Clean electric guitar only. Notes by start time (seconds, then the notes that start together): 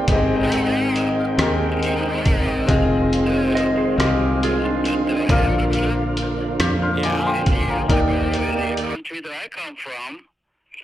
3.55 C5 D#5
3.77 G#4 C5
3.99 G4 A#4
4.44 F4 G#4
4.65 D4 F4